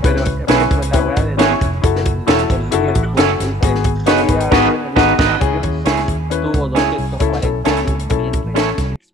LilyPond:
<<
  \new Staff \with { instrumentName = "Clean electric guitar" } { \time 4/4 \key cis \minor \tempo 4 = 134 r1 | r1 | r4 cis''8 b'8 r2 | r1 |
r1 | }
  \new Staff \with { instrumentName = "Clean electric guitar" } { \time 4/4 \key cis \minor r4 <b e' gis' cis''>8 r4. <b e' gis' cis''>8 r8 | r4 <cis' e' a' cis''>8 r4. <cis' e' a' cis''>8 r8 | r4 <dis' fis' b' dis''>8 r8 <dis' fis' b' dis''>8 r8 <dis' fis' b' dis''>8 <dis' fis' b' dis''>8 | r4 <cis' e' gis' cis''>8 r4. <cis' e' gis' cis''>8 r8 |
r4 <cis' e' a' cis''>8 r4. <cis' e' a' cis''>8 r8 | }
  \new Staff \with { instrumentName = "Grand piano" } { \time 4/4 \key cis \minor <cis' e' b'>8 r8 <cis' e' b'>8 r8 <cis' e' b'>8 r8 <cis' e' cis''>8 r8 | <e' fis' a'>8 r8 <e' fis' a'>8 r8 <e' fis' a'>8 r8 <e' fis' a'>8 r8 | <b fis' gis'>8 r8 <b fis' gis'>8 r8 <b fis' gis'>8 r8 <b fis' gis' fis''>8 r8 | <cis' e' gis'>8 <cis' e' gis'>8 <cis' e' gis'>8 r8 <cis' e' b'>8 r8 <cis' e' gis'>8 r8 |
<cis' e' a'>8 <cis' e' a'>8 <cis' e' a'>8 r8 <cis' e' a'>8 r8 <cis' e' a'>8 r8 | }
  \new Staff \with { instrumentName = "Fingered electric bass" } { \clef bass \time 4/4 \key cis \minor cis,4 b,,8 cis,4 gis,,4 eis,,8 | fis,,4 e,,8 gis,,8 fis,,8 a,,8 fis,,8 g,,8 | gis,,4 fis,,8 gis,,8 gis,,8 r8 gis,,8 gis,,8 | cis,8 dis,8 cis,8 dis,4 cis,4 bis,,8 |
cis,8 b,,8 cis,8 cis,8 b,,8. a,,8. bis,,8 | }
  \new DrumStaff \with { instrumentName = "Drums" } \drummode { \time 4/4 <hh bd>16 sn16 <hh bd>8 <hh sn>16 <hh sn>16 <hh bd>16 hh16 <hh bd>8 <hh bd>8 <hh sn>8 <hh bd>8 | <hh bd>16 sn16 <hh bd>8 <hh sn>16 hh16 <hh bd>8 hh8 <hh bd>8 <hh sn>8 <hh sn>8 | <hh bd>16 sn16 <hh bd>8 <hh sn>16 <hh sn>16 <hh bd>16 hh16 <cymc bd sn>4 <bd sn>8 <cymc bd sn>8 | <hh bd>8 <hh bd>8 <hh sn>16 <hh sn>16 <hh bd>8 hh8 <hh bd>8 <hh sn>8 hho8 |
<hh bd>16 sn16 <hh bd>8 <hh sn>16 <hh sn>16 <hh bd>16 hh16 <hh bd>8 <hh bd>8 <hh sn>8 <hh bd sn>8 | }
>>